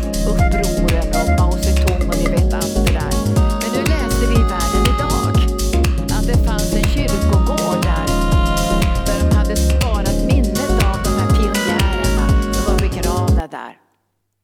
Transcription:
Already playing: G#3 F4 C#5 D#5
0.02 D#3 F3 G#3 C#4, closed hi-hat
0.13 D#1, open hi-hat, maracas
0.29 maracas
0.38 D#3 F3 G#3 C#4 F5, kick, closed hi-hat, maracas
0.52 F5, closed hi-hat, maracas
0.64 open hi-hat, maracas
0.77 D#1 D#3 F3 G#3 C#4, closed hi-hat, maracas
0.88 finger snap, kick, closed hi-hat, maracas
1.02 closed hi-hat, maracas
1.13 D#3 F3 G#3 C#4 F5, open hi-hat, maracas
1.27 D#2 F5, closed hi-hat, maracas
1.37 D#3 F3 G#3 C#4, kick, closed hi-hat, maracas
1.51 closed hi-hat, maracas
1.63 C#2, open hi-hat, maracas
1.76 finger snap, closed hi-hat, maracas
1.87 finger snap, kick, closed hi-hat, maracas
2.00 D#1 D#3 F3 G#3 C#4, cross-stick, closed hi-hat, maracas
2.12 D#3 F3 G#3 C#4, cross-stick, open hi-hat, maracas
2.26 cross-stick, closed hi-hat, maracas
2.37 G#3 A#3 C#4 F#4 A#4, kick, closed hi-hat, maracas
2.50 closed hi-hat, maracas
2.61 open hi-hat, high conga, maracas
2.75 G#1 G#3 A#3 C#4 F#4, maracas
2.86 finger snap, kick, closed hi-hat, maracas
3.00 closed hi-hat, low conga, maracas
3.11 G#3 A#3 C#4 F#4, open hi-hat, high conga, maracas
3.25 G#2, maracas
3.36 G#3 A#3 C#4 D#4 F#4, kick, closed hi-hat, maracas
3.50 closed hi-hat, maracas
3.61 finger snap, open hi-hat, maracas
3.74 G#3 A#3 C#4 F4, closed hi-hat, high conga, maracas
3.86 C#2 F#4, finger snap, kick, closed hi-hat, maracas
3.99 G#3 A#3 C#4 F#4, closed hi-hat, high conga
4.11 G#1, open hi-hat, low conga, maracas
4.25 maracas
4.35 G#3 A#3 C#4 F#4 G#4, kick, closed hi-hat, maracas
4.48 closed hi-hat, maracas
4.60 open hi-hat, high conga, maracas
4.73 G#1 G#3 A#3 C#4 F#4, maracas
4.85 finger snap, kick, closed hi-hat, maracas
4.98 closed hi-hat, low conga, maracas
5.09 G#3 A#3 C#4 F#4, open hi-hat, high conga, maracas
5.23 G#2, closed hi-hat, maracas
5.34 G#3 A#3 C#4 F#4, kick, closed hi-hat, maracas
5.48 closed hi-hat, maracas
5.59 G#1, open hi-hat, maracas
5.72 C#2 G#3 A#3 C#4 F4, finger snap, closed hi-hat, high conga, maracas
5.84 finger snap, kick, closed hi-hat, maracas
5.97 D#3 F3 G#3 C#4, closed hi-hat, high conga
6.09 D#1 G#3 F4 C#5 D#5, open hi-hat, low conga, maracas
6.23 maracas
6.33 D#3 F3 G#3 C#4, kick, closed hi-hat, maracas
6.47 closed hi-hat, maracas
6.58 open hi-hat, high conga, maracas
6.71 D#1 D#3 F3 G#3 C#4, maracas
6.83 finger snap, kick, closed hi-hat, maracas
6.96 closed hi-hat, low conga, maracas
7.08 D#3 F3 G#3 C#4, open hi-hat, high conga, maracas
7.21 D#2, maracas
7.32 D#3 F3 G#3 C#4 D#4, kick, closed hi-hat, maracas
7.46 closed hi-hat, maracas
7.58 finger snap, open hi-hat, maracas
7.71 D#3 F3 G#3 C4, closed hi-hat, high conga, maracas
7.82 G#1 F4, finger snap, kick, closed hi-hat, maracas
7.96 D#3 F3 G#3 C#4, closed hi-hat, high conga
8.07 D#1 F4 C5, open hi-hat, low conga, maracas
8.21 maracas
8.31 D#3 F3 G#3 C#4, kick, closed hi-hat, maracas
8.46 closed hi-hat, maracas
8.57 open hi-hat, high conga, maracas
8.70 D#1 D#3 F3 G#3 C#4, maracas
8.82 finger snap, kick, closed hi-hat, maracas
8.95 closed hi-hat, low conga, maracas
9.06 D#3 F3 G#3 C#4, open hi-hat, high conga, maracas
9.20 D#2, closed hi-hat, maracas
9.31 D#3 F3 G#3 C#4, kick, closed hi-hat, maracas
9.45 closed hi-hat, maracas
9.56 C#2, open hi-hat, maracas
9.69 finger snap, closed hi-hat, high conga, maracas
9.81 finger snap, kick, closed hi-hat, maracas
9.94 D#1 D#3 F3 G#3 C#4, closed hi-hat, high conga, maracas
10.05 D#3 F3 G#3 C#4, open hi-hat, low conga, maracas
10.19 maracas
10.30 G#3 A#3 C#4 F#4 A#4 C#5, kick, closed hi-hat, maracas
10.44 closed hi-hat, maracas
10.55 F#4, open hi-hat, high conga, maracas
10.68 G#1 G#3 A#3 C#4 F#4, maracas
10.79 finger snap, kick, closed hi-hat, maracas
10.94 closed hi-hat, low conga, maracas
11.04 G#3 A#3 C#4 F#4 G#4, open hi-hat, high conga, maracas
11.18 G#2, maracas
11.29 G#3 A#3 C#4 F#4, kick, closed hi-hat, maracas
11.42 closed hi-hat, maracas
11.54 B4, finger snap, open hi-hat, maracas
11.67 G#3 A#3 C#4 F4, closed hi-hat, high conga, maracas
11.79 C#2 A#4, finger snap, kick, closed hi-hat, maracas
11.92 G#3 A#3 C#4 F#4, closed hi-hat, high conga
12.03 G#1, open hi-hat, low conga, maracas
12.18 F#4, maracas
12.28 G#3 A#3 C#4 F#4 G#4, kick, closed hi-hat, maracas
12.42 closed hi-hat, maracas
12.53 open hi-hat, high conga, maracas
12.67 G#1 G#3 A#3 C#4 F#4, maracas
12.78 finger snap, kick, closed hi-hat, maracas
12.91 closed hi-hat, low conga, maracas
13.03 G#3 A#3 C#4 F#4, open hi-hat, high conga, maracas
13.16 G#2, closed hi-hat, maracas
13.27 G#3 A#3 C#4 F#4, kick, closed hi-hat, maracas

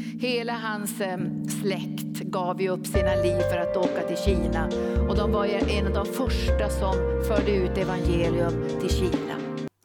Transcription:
Already playing: E3 A3 A#3 D4
1.19 D#3 G3 A3 D4
2.94 G1 F3 G3 A#3 G4 D5, kick, closed hi-hat
3.40 C5, closed hi-hat
3.66 A1
3.83 snare, closed hi-hat
4.26 A1 G3 A#3, kick, closed hi-hat
4.30 F4
4.52 closed hi-hat
4.71 D2 F4 A#4, closed hi-hat
4.96 D2, kick
5.15 A4, kick, closed hi-hat
5.60 D2, snare, closed hi-hat
6.05 closed hi-hat
6.27 A#1, kick
6.48 C2 C3 D#3 D4 C5, kick, closed hi-hat
6.92 A#4, closed hi-hat
7.36 snare, closed hi-hat
7.81 A#1 D#3 A#3 D4, open hi-hat
8.05 A#1, kick, closed hi-hat
8.24 C4 G4, closed hi-hat
8.49 closed hi-hat
8.69 A1, closed hi-hat
8.91 A1, kick
9.12 snare, closed hi-hat
9.38 snare
9.57 closed hi-hat

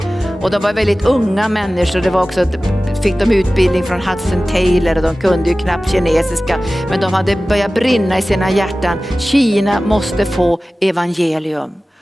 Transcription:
Already playing: G2 F4 A4 A#4 C#5
0.00 E3 A#3 D#4 F4, kick, cross-stick, closed hi-hat, shaker
0.19 F#2 G#4 A#4, kick, closed hi-hat, shaker
0.23 E4 D#5
0.41 C#2 E3 A#3 D#4, closed hi-hat, shaker
0.61 cross-stick, closed hi-hat, shaker
0.81 F#2, kick, closed hi-hat, shaker
1.00 F2 F3 C4 D#4 G#4 C5, kick, closed hi-hat, shaker
1.04 D#5
1.22 closed hi-hat, shaker
1.42 cross-stick, closed hi-hat, shaker
1.62 C4 F#4 A4, kick, closed hi-hat, shaker
1.79 D2 D3 F#4 A4 C5, kick, closed hi-hat, shaker
1.85 E5
2.02 A1 C4 F#4 A4, cross-stick, closed hi-hat, shaker
2.22 closed hi-hat, shaker
2.43 D2, kick, closed hi-hat, shaker
2.61 G1 G2 F3 A#3 D4 F4 A4 A#4, kick, cross-stick, closed hi-hat, shaker
2.66 D5
2.83 D4, closed hi-hat, shaker
3.03 F3 A#3 D4 F4, closed hi-hat, shaker
3.24 A4, kick, cross-stick, closed hi-hat, shaker
3.41 F#1 F#2 E3 E4 A#4, kick, closed hi-hat, shaker
3.45 A#3 C4 C#4 A#4 C5
3.64 C#2 E3 A#3 C4 C5, closed hi-hat, shaker
3.85 A#4, cross-stick, closed hi-hat, shaker
4.05 F#1 A4, kick, closed hi-hat, shaker
4.21 F1 F3 D#4 G4, kick, closed hi-hat, shaker
4.26 G#3 D#4 G4 G#4 C5
4.45 D#4, closed hi-hat, shaker
4.65 G#3 D#4 G4, cross-stick, closed hi-hat, shaker
4.85 kick, closed hi-hat, shaker
5.05 C2 C3, kick, closed hi-hat, shaker
5.25 C2 G#3 D#4 G4, cross-stick, closed hi-hat, shaker
5.45 G#4, closed hi-hat, shaker
5.66 F1 F#4, kick, closed hi-hat, shaker
5.84 G1 G2 F3 A#3 C#4 F4 G4, kick, cross-stick, closed hi-hat, shaker
5.89 G4 A#4 C#5
6.06 C5, closed hi-hat, shaker
6.27 B4, closed hi-hat, shaker
6.47 E3 A#3 C#4 A4, kick, cross-stick, closed hi-hat, shaker
6.65 C2 C3 E4 G4, kick, closed hi-hat, shaker
6.69 A#4 C#5
6.87 G2 E3 A#3 C#4 G4, closed hi-hat, shaker
7.08 cross-stick, closed hi-hat, shaker
7.28 E2 G#3 D#4 G4, kick, closed hi-hat, shaker
7.48 F2 F3 G#3 D#4, kick, closed hi-hat
7.69 closed hi-hat
7.89 G#3 D#4 G4 C5, cross-stick, closed hi-hat
8.09 kick, closed hi-hat
8.29 C2 C3 G3 G#3 D#4 A#4, kick, closed hi-hat
8.49 C2 G#3 D#4 G4 G#4, cross-stick, closed hi-hat
8.70 A#4, closed hi-hat
8.90 D#2 B4, kick, closed hi-hat
9.10 D2 D3 C4 F#4 B4, kick, cross-stick, closed hi-hat
9.31 closed hi-hat
9.51 D5, closed hi-hat
9.71 F#3 C4 E4 F#4 B4, kick, cross-stick, closed hi-hat
9.91 A1 A2 C5, kick, closed hi-hat
10.12 A1 C4 F#4 B4, closed hi-hat
10.32 C5, cross-stick, closed hi-hat

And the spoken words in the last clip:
Och de var väldigt unga människor, det var också, fick de utbildning från Hudson Taylor och de kunde ju knappt kinesiska. Men de hade börjat brinna i sina hjärtan, Kina måste få evangelium.